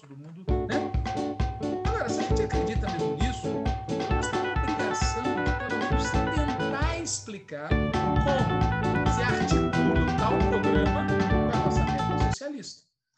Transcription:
0.48 A3 D4 F#4, kick
0.70 A3 D4 F#4, cross-stick, closed hi-hat, low agogo
0.94 kick
1.06 cross-stick, low agogo
1.15 A3 D4 F#4, closed hi-hat
1.39 kick, cross-stick, low agogo
1.60 A3 D4 F#4, closed hi-hat
1.72 F#4
1.76 muted nylon-string guitar stroke
1.85 kick, cross-stick, low agogo
2.07 A3 D4 F#4, closed hi-hat
2.19 cross-stick, low agogo
2.29 E3 A3 C#4 A4, kick
2.52 E3 A3 C#4 A4, kick, cross-stick, closed hi-hat, low agogo
2.76 kick
2.87 cross-stick, low agogo
2.97 E3 A3 C#4 A4, closed hi-hat
3.21 kick, cross-stick, low agogo
3.43 E3 A3 C#4 A4, closed hi-hat
3.54 A3 C#4 A4
3.65 kick, cross-stick, low agogo
3.88 E3 A3 C#4 A4, closed hi-hat
4.00 cross-stick, low agogo
4.10 A3 D4 F#4 A4, kick
4.23 B4
4.32 A3 D4 F#4 A4, cross-stick, closed hi-hat, low agogo
4.44 B4
4.56 A4, kick
4.68 cross-stick, low agogo
4.77 A3 D4 F#4 B4, closed hi-hat
4.91 A4
5.01 A4, kick, cross-stick, low agogo
5.23 A3 D4 F#4 A4, closed hi-hat
5.35 D4 F#4 B4
5.46 kick, cross-stick, low agogo
5.60 C#5
5.68 A3 D4 F#4 B4, closed hi-hat
5.81 C#5, cross-stick, low agogo
5.90 E3 A3 C#4 A4, kick
6.05 B4
6.12 E3 A3 C#4 A4, kick, cross-stick, closed hi-hat, low agogo
6.27 B4
6.36 A4, kick
6.48 cross-stick, low agogo
6.58 E3 A3 C#4 B4, closed hi-hat
6.71 muted clean electric guitar stroke
6.82 kick, crash
7.70 D2 A3 D4 F#4 D5, kick
7.91 D2 A3 D4 F#4 A4, cross-stick, closed hi-hat, low conga, low agogo
8.04 D4 F#4, high conga
8.16 A4, kick, low conga
8.27 F#4, cross-stick, low agogo
8.38 A1 A4, closed hi-hat, low conga
8.50 D4 F#4 A4
8.61 kick, cross-stick, low agogo
8.72 B4
8.81 A3 D4 F#4 A4, closed hi-hat
8.93 D4 F#4 B4, high conga
9.06 A4, kick, cross-stick, low agogo
9.17 F#4
9.28 A3 D4 F#4, closed hi-hat, low conga
9.40 cross-stick, high conga, low agogo
9.51 E2 E3 B3 E4 G4 E5, kick
9.73 E2 E3 B3 E4 B4, cross-stick, closed hi-hat, low conga, low agogo
9.77 G4
9.85 B3 E4 G4, high conga
9.96 B4, kick, low conga
10.07 G4, cross-stick, low agogo
10.18 B1 A4, closed hi-hat, low conga
10.30 B3 E4 G4 A4
10.40 G2 A3 D4 G4, kick, cross-stick, low agogo
10.52 B4
10.63 A3 D4 G4 A4, closed hi-hat
10.75 D4 B4, kick, high conga
10.86 A4, kick, cross-stick, low agogo
10.98 G4
11.08 A3 D4 G4, closed hi-hat, low conga
11.20 A4, cross-stick, high conga, low agogo
11.30 D2 A3 D4 D5, kick
11.34 F#4
11.53 D2 A3 D4 A4, cross-stick, closed hi-hat, low conga, low agogo
11.57 F#4
11.65 D4 F#4, high conga
11.76 A4, kick, low conga
11.87 cross-stick, low agogo
11.98 A1 A4, closed hi-hat
12.09 D4 F#4 A4
12.20 kick, cross-stick, low agogo

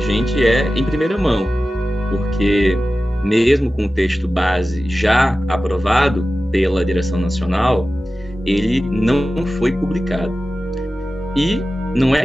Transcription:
Already playing: G#1 G#3 F#4 B4
1.17 G#1
1.45 B1
1.74 G#1
2.31 G#1
2.60 A#1
3.45 C#2 F#3 C#4 B4
8.02 F#1 F4 A#4
10.31 D#4

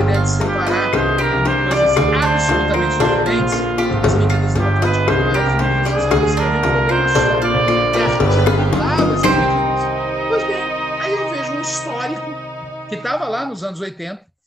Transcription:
Already playing: G1 F4 G4
0.14 F4
0.41 G2 G3 B3 F4 G4, cowbell
0.67 B3 F4 B4 D#5, cowbell
0.93 C2 C3 D#3 G3 D4 G4 C5, cowbell, claves
1.18 G3 D4 G4 A#4
1.32 C2
1.44 C3 D#3 G3 D4 G4 C5, cowbell
1.71 G3 D4 G4 D5, cowbell
1.84 C2
1.96 D2 G#4, muted nylon-string guitar stroke, cowbell, claves
2.22 D4 C5
2.48 D2 D3 G#3 C4 F4, cowbell
2.74 G#3 C4 F4 A#4 C5, claves
3.00 A#1 D3 A#3 C4 D4 F4 C5, cowbell
3.26 A#3 C4 F4
3.39 A#1
3.52 D3 A#3 C4 F4, cowbell, claves
3.78 A#3 C4 F4 G4, cowbell
3.91 G#1
4.04 G1, muted nylon-string guitar stroke, cowbell
4.30 F4, claves
4.55 G1 G3 B3 F4 G4, cowbell
4.82 B3 F4 B4 D#5, cowbell
5.07 C2 C3 D#3 G3 D4 G4 C5, cowbell, claves
5.33 G3 D4 G4 A#4
5.46 C2
5.58 C3 D#3 G3 D4 G4 C5, cowbell
5.85 G3 D4 G4 G#4 D5, cowbell
5.98 C2
6.11 D2 G#4, muted nylon-string guitar stroke, cowbell, claves
6.37 D4 A#4
6.63 C2 D3 G#3 C4 F4, cowbell
6.89 G#3 C4 F4 A#4 C5, claves
7.15 A#1 D3 A#3 C4 D4 F4, cowbell
7.42 A#3 C4 F4 D5
7.54 A#1
7.67 D3 A#3 C4 F4, cowbell, claves
7.93 A#3 C4 F4 G4 A#4, cowbell
8.07 A#1
8.20 G1 B4, muted nylon-string guitar stroke, cowbell
8.46 F4, high bongo, claves
8.59 G4
8.72 G1 G3 B3 F4, cowbell, low bongo
8.98 B3 F4 D#5, cowbell, low bongo
9.23 C2 C3 D#3 G3 C4 D#4 G4 C5 D#5, low bongo, claves

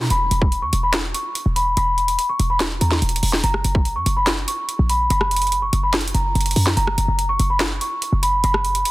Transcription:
Already playing: downlifter
0.10 E1 B5, closed hi-hat
0.31 E1, closed hi-hat
0.42 kick
0.52 closed hi-hat
0.62 E2 C#6
0.73 E1, closed hi-hat
0.83 B5
0.94 snare, clap, closed hi-hat
1.14 C#6, closed hi-hat
1.35 closed hi-hat
1.46 E1
1.56 B5, closed hi-hat
1.77 E1 B5, closed hi-hat
1.98 closed hi-hat
2.08 closed hi-hat
2.19 closed hi-hat
2.29 C#6
2.40 E1, closed hi-hat
2.50 B5
2.60 snare, clap, closed hi-hat
2.81 E2 A#5, closed hi-hat
2.92 snare
3.02 E1, closed hi-hat
3.09 closed hi-hat
3.16 closed hi-hat
3.23 E1, open hi-hat
3.33 snare, clap
3.44 F#1 A#5, closed hi-hat
3.54 cross-stick
3.64 F#1, closed hi-hat
3.75 kick
3.85 closed hi-hat
3.96 F#2 C#6
4.06 F#1, closed hi-hat
4.17 B5
4.27 snare, clap, closed hi-hat
4.48 C#6, closed hi-hat
4.69 closed hi-hat
4.79 A#1
4.89 B5, closed hi-hat
5.10 F#1 B5, closed hi-hat
5.21 cross-stick
5.31 closed hi-hat
5.36 closed hi-hat
5.42 closed hi-hat
5.47 closed hi-hat
5.52 closed hi-hat
5.62 C#6
5.73 F#1, closed hi-hat
5.83 B5
5.94 snare, clap, closed hi-hat
6.01 closed hi-hat
6.08 closed hi-hat
6.14 F#1 A#5, closed hi-hat
6.35 F#1, closed hi-hat
6.41 closed hi-hat
6.46 closed hi-hat
6.51 closed hi-hat
6.56 F#2, open hi-hat
6.67 snare, clap
6.77 F#1 A#5, closed hi-hat
6.87 cross-stick
6.98 F#1, closed hi-hat
7.08 F#1
7.19 closed hi-hat
7.29 C#6
7.39 F#1, closed hi-hat
7.50 B5
7.60 snare, clap, closed hi-hat
7.81 C#6, closed hi-hat
8.02 closed hi-hat
8.12 F#1
8.23 B5, closed hi-hat
8.44 F#1 B5, closed hi-hat
8.54 cross-stick
8.65 closed hi-hat
8.75 closed hi-hat
8.85 closed hi-hat

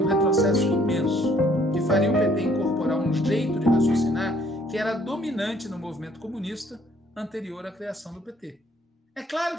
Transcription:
Already playing: D#3 G3 D#4 F4 D5 D#5
0.04 D#4
0.11 G4
0.20 G3
0.38 G#2 A#4
0.53 C4
0.72 F4
0.88 C4
1.04 D#4
1.24 C4
1.39 D#3 C5
1.57 C4
1.74 F4
1.89 G#2 D5
2.09 C4
2.14 D#5
2.26 F4
2.45 C4
2.65 D#4
2.85 C4
3.05 D#3
3.25 C4
3.49 F4
3.66 D#2 A#2 G3 A#3 D#4 F4 G5

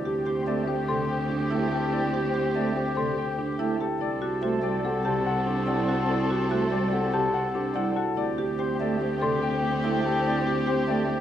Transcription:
Already playing: D2 C4 E4 G4 D5
0.05 G4
0.26 C4 G4 C5
0.47 A3 C4 D5
0.67 G4 C5 G5
0.88 C3 A4 D5 C6
1.09 G5
1.29 D4 G4
1.51 A3 E4 G5
1.72 G4 A4 G5
1.93 E4 D5
2.14 G4
2.34 C4 G4 C5
2.55 A3 C4 D5
2.76 G4 C5 G5
2.97 C3 A4 D5 C6
3.18 G5
3.38 D4 G4
3.59 A3 E4 G5
3.80 G4 A4 G5
4.01 C2 C4 E4 A4 D5
4.22 F#4 G4
4.43 A3 F#4 C5
4.63 G3 D5
4.85 G4 A4 F#5
5.05 C3 G4 D5 A5
5.26 F#5
5.46 D4 G4
5.67 G3 E4 F#5
5.88 F#4 A4 F#5
6.09 E4 D5
6.30 F#4 G4
6.50 A3 F#4 C5
6.72 G3 D5
6.92 G4 A4 F#5
7.13 C3 G4 D5 A5
7.34 F#5
7.55 D4 G4
7.75 G3 E4 F#5
7.96 F#4 A4 F#5
8.17 D2 C4 E4 G4 D5
8.38 G4
8.59 C4 G4 C5
8.80 A3 D5
9.01 G4 C5
9.22 C3 A4 D5 C6
9.42 G5
9.63 D4 G4
9.84 A3 E4 G5
10.05 G4 A4 G5
10.26 E4 D5
10.47 G4
10.67 C4 G4 C5
10.87 A3 D5
11.09 G4 C5

